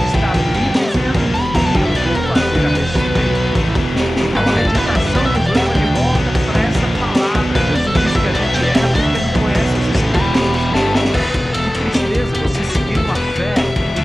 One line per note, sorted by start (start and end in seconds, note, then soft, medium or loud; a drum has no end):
0.00 0.11 B1 loud
0.00 0.14 B2 medium
0.00 0.14 F#3 medium
0.00 0.15 B3 medium
0.00 0.14 A5 medium
0.14 0.33 A1 loud
0.14 0.34 A2 medium
0.14 0.35 E3 loud
0.14 0.35 A3 loud
0.14 0.93 G5 medium
0.14 kick loud
0.14 crash medium
0.34 0.53 A#1 medium
0.34 0.54 A#2 medium
0.34 0.54 F3 loud
0.34 0.55 A#3 medium
0.34 kick loud
0.34 crash medium
0.54 0.73 G1 medium
0.54 0.75 G2 medium
0.54 0.75 D3 medium
0.54 0.75 G3 medium
0.54 crash medium
0.74 muted fingered electric bass stroke soft
0.74 muted distorted electric guitar stroke medium
0.74 muted overdriven electric guitar stroke medium
0.74 snare loud
0.74 crash medium
0.94 1.13 B1 medium
0.94 1.15 B2 medium
0.94 1.15 F#3 medium
0.94 1.15 B3 medium
0.94 kick loud
0.94 crash medium
1.14 1.33 A#1 loud
1.14 1.35 A#2 loud
1.14 1.35 F3 loud
1.14 1.35 A#3 loud
1.14 kick loud
1.14 crash medium
1.34 1.53 E1 medium
1.34 1.51 E2 medium
1.34 1.52 B2 medium
1.34 1.54 B5 medium
1.34 snare soft
1.34 crash medium
1.55 1.74 E1 loud
1.55 1.75 E2 medium
1.55 1.75 B2 loud
1.55 1.75 E3 loud
1.55 1.65 A#5 medium
1.55 kick medium
1.55 crash medium
1.65 1.76 A5 medium
1.75 1.93 G1 medium
1.75 1.95 G2 medium
1.75 1.95 D3 loud
1.75 1.96 G3 loud
1.75 1.86 G5 medium
1.75 kick loud
1.75 crash medium
1.85 1.96 E5 medium
1.95 2.14 B1 loud
1.95 2.15 B2 medium
1.95 2.16 F#3 medium
1.95 2.16 B3 loud
1.95 2.05 D5 medium
1.95 crash medium
2.05 2.15 B4 medium
2.15 2.34 E1 medium
2.15 2.32 E2 medium
2.15 2.32 B2 medium
2.15 2.26 A#4 medium
2.15 crash medium
2.26 2.35 A4 medium
2.35 2.54 E1 medium
2.35 2.52 E2 medium
2.35 2.52 B2 medium
2.35 3.52 B4 medium
2.35 snare loud
2.35 crash medium
2.55 2.74 D2 medium
2.55 2.75 D3 loud
2.55 2.75 A3 loud
2.55 2.76 D4 loud
2.55 kick medium
2.55 crash medium
2.75 2.94 E1 medium
2.75 2.92 E2 medium
2.75 2.92 B2 medium
2.75 crash medium
2.95 3.14 B1 medium
2.95 3.15 B2 medium
2.95 3.16 F#3 loud
2.95 3.16 B3 loud
2.95 kick loud
2.95 snare soft
2.95 crash medium
3.15 3.53 B1 loud
3.15 3.56 B2 loud
3.15 3.56 F#3 medium
3.15 3.56 B3 loud
3.15 kick loud
3.15 crash medium
3.35 crash medium
3.55 3.74 A1 loud
3.55 3.75 A2 loud
3.55 3.76 E3 loud
3.55 3.76 A3 loud
3.55 kick loud
3.55 crash medium
3.75 4.31 E1 medium
3.75 4.36 E2 medium
3.75 4.37 B2 medium
3.75 4.37 E3 medium
3.75 kick loud
3.75 crash medium
3.96 snare medium
4.16 snare medium
4.35 4.72 G1 medium
4.35 4.75 G2 loud
4.35 4.75 D3 medium
4.35 4.76 G3 loud
4.35 4.55 B4 loud
4.35 mid tom medium
4.46 snare medium
4.55 4.66 D5 medium
4.55 floor tom loud
4.65 4.77 A4 medium
4.65 kick medium
4.75 4.94 E1 medium
4.75 4.95 E2 loud
4.75 4.96 B2 loud
4.75 4.96 E3 loud
4.75 4.86 B4 loud
4.75 kick loud
4.75 crash medium
4.86 4.96 D5 loud
4.95 5.14 G1 loud
4.95 5.15 G2 medium
4.95 5.14 D3 loud
4.95 5.15 G3 loud
4.95 5.06 E5 medium
4.95 kick loud
4.95 crash medium
5.06 5.16 B4 loud
5.15 5.34 B1 medium
5.15 5.35 B2 loud
5.15 5.35 F#3 loud
5.15 5.35 B3 loud
5.15 5.25 D5 medium
5.15 kick medium
5.15 crash medium
5.25 5.35 E5 medium
5.35 5.54 E1 medium
5.35 5.52 E2 medium
5.35 5.52 B2 medium
5.35 5.45 G5 medium
5.35 crash medium
5.46 5.56 D5 medium
5.55 5.74 E1 medium
5.55 5.72 E2 medium
5.55 5.72 B2 medium
5.55 5.66 E5 loud
5.55 snare loud
5.55 crash medium
5.66 5.76 G5 medium
5.75 5.94 D2 medium
5.75 5.95 D3 loud
5.75 5.95 A3 loud
5.75 5.95 D4 loud
5.75 6.15 G5 medium
5.75 kick loud
5.75 crash medium
5.95 6.14 E1 medium
5.95 6.12 E2 medium
5.95 6.12 B2 medium
5.95 crash medium
6.15 6.52 B1 loud
6.15 6.55 B2 loud
6.15 6.56 F#3 loud
6.15 6.56 B3 loud
6.15 kick loud
6.15 crash medium
6.35 kick loud
6.35 crash medium
6.55 6.74 A1 loud
6.55 6.75 A2 medium
6.55 6.75 E3 loud
6.55 6.76 A3 loud
6.55 kick loud
6.55 crash medium
6.74 6.93 A#1 loud
6.74 6.95 A#2 medium
6.74 6.95 F3 loud
6.74 6.96 A#3 medium
6.74 kick loud
6.74 crash medium
6.94 7.13 G1 medium
6.94 7.15 G2 medium
6.94 7.15 D3 medium
6.94 7.15 G3 medium
6.94 crash medium
7.14 muted fingered electric bass stroke soft
7.14 muted overdriven electric guitar stroke medium
7.14 muted distorted electric guitar stroke medium
7.14 snare loud
7.14 crash medium
7.35 7.54 B1 loud
7.35 7.55 B2 medium
7.35 7.55 F#3 medium
7.35 7.55 B3 loud
7.35 kick loud
7.35 crash medium
7.55 7.73 A#1 loud
7.55 7.75 A#2 medium
7.55 7.75 F3 medium
7.55 7.75 A#3 loud
7.55 7.75 B4 loud
7.55 kick loud
7.55 crash medium
7.75 7.94 E1 medium
7.75 7.91 E2 medium
7.75 7.92 B2 medium
7.75 7.85 D5 loud
7.75 crash medium
7.87 7.96 A4 medium
7.95 8.13 E1 loud
7.95 8.14 E2 loud
7.95 8.15 B2 loud
7.95 8.15 E3 loud
7.95 8.06 B4 loud
7.95 kick loud
7.95 crash medium
8.06 8.15 D5 medium
8.15 8.33 G1 loud
8.15 8.34 G2 medium
8.15 8.35 D3 loud
8.15 8.35 G3 medium
8.15 8.25 E5 medium
8.15 kick loud
8.15 crash medium
8.25 8.35 B4 medium
8.34 8.53 B1 loud
8.34 8.54 B2 loud
8.34 8.55 F#3 loud
8.34 8.55 B3 loud
8.34 8.44 D5 loud
8.34 crash medium
8.43 8.54 E5 loud
8.54 8.73 E1 medium
8.54 8.71 E2 medium
8.54 8.71 B2 medium
8.54 8.64 G5 loud
8.54 crash medium
8.63 8.74 D5 medium
8.74 8.93 E1 medium
8.74 8.91 E2 medium
8.74 8.91 B2 medium
8.74 8.84 E5 loud
8.74 snare loud
8.74 crash medium
8.85 8.94 G5 loud
8.95 9.13 D2 loud
8.95 9.14 D3 loud
8.95 9.15 A3 loud
8.95 9.15 D4 loud
8.95 9.33 E5 medium
8.95 kick loud
8.95 crash medium
9.14 9.33 E1 medium
9.14 9.31 E2 medium
9.14 9.31 B2 medium
9.14 crash medium
9.35 9.53 B1 loud
9.35 9.54 B2 medium
9.35 9.54 F#3 loud
9.35 9.54 B3 loud
9.35 kick loud
9.35 crash medium
9.55 9.92 B1 loud
9.55 9.94 B2 loud
9.55 9.95 F#3 loud
9.55 9.95 B3 loud
9.55 kick loud
9.55 crash medium
9.75 crash medium
9.94 10.13 A1 medium
9.94 10.14 A2 loud
9.94 10.14 E3 medium
9.94 10.15 A3 loud
9.94 kick loud
9.94 crash medium
10.14 10.71 E1 medium
10.14 10.74 E2 medium
10.14 10.75 B2 medium
10.14 10.75 E3 medium
10.14 10.33 G5 loud
10.14 10.33 B5 loud
10.14 kick loud
10.14 crash medium
10.34 10.53 G5 medium
10.34 10.54 B5 loud
10.34 snare loud
10.34 crash medium
10.54 10.73 G5 medium
10.54 10.74 B5 medium
10.54 crash medium
10.74 11.11 G1 medium
10.74 11.14 G2 loud
10.74 11.14 D3 loud
10.74 11.15 G3 loud
10.74 10.93 E5 medium
10.74 10.94 A5 loud
10.74 snare medium
10.95 11.14 E5 medium
10.95 snare medium
11.05 snare medium
11.13 11.29 E1 medium
11.13 11.33 E2 medium
11.13 11.34 B2 medium
11.13 11.34 E3 medium
11.13 11.53 B4 loud
11.13 kick loud
11.13 crash loud
11.34 11.49 E1 medium
11.34 11.53 E2 medium
11.34 11.53 B2 medium
11.34 kick medium
11.34 ride medium
11.53 11.69 E1 medium
11.53 11.73 E2 medium
11.53 11.73 B2 medium
11.53 11.91 A4 medium
11.53 ride medium
11.74 11.89 E1 medium
11.74 11.94 E2 medium
11.74 11.94 B2 medium
11.74 11.94 E3 medium
11.74 ride medium
11.94 12.09 E1 medium
11.94 12.13 E2 medium
11.94 12.14 B2 medium
11.94 12.33 G4 medium
11.94 snare loud
11.94 ride medium
12.15 12.29 E1 medium
12.15 12.34 E2 medium
12.15 12.34 B2 medium
12.15 kick medium
12.15 ride medium
12.34 12.49 E1 medium
12.34 12.54 E2 medium
12.34 12.54 B2 medium
12.34 12.69 G4 medium
12.34 ride medium
12.45 kick medium
12.54 12.69 E1 medium
12.54 12.74 E2 medium
12.54 12.75 B2 medium
12.54 12.75 E3 medium
12.54 ride medium
12.69 12.75 F#4 medium
12.75 13.04 E1 medium
12.75 12.94 E2 medium
12.75 12.94 B2 medium
12.75 12.96 G4 medium
12.75 kick loud
12.75 ride loud
12.95 13.14 E2 medium
12.95 13.14 B2 medium
12.95 13.15 A4 medium
12.95 kick medium
12.95 ride medium
13.06 snare soft
13.15 13.30 E1 medium
13.15 13.35 E2 medium
13.15 13.35 B2 medium
13.15 13.36 E3 medium
13.15 13.57 B4 medium
13.15 ride medium
13.35 13.50 E1 medium
13.35 13.55 E2 medium
13.35 13.55 B2 medium
13.35 ride medium
13.56 13.71 E1 medium
13.56 13.75 E2 medium
13.56 13.75 B2 medium
13.56 14.04 E5 loud
13.56 snare loud
13.56 ride medium
13.76 13.91 E1 medium
13.76 13.95 E2 medium
13.76 13.96 B2 loud
13.76 13.96 E3 loud
13.76 kick medium
13.76 ride medium
13.96 14.04 D2 loud
13.96 14.04 D3 medium
13.96 14.04 A3 loud
13.96 14.04 D4 loud
13.96 ride medium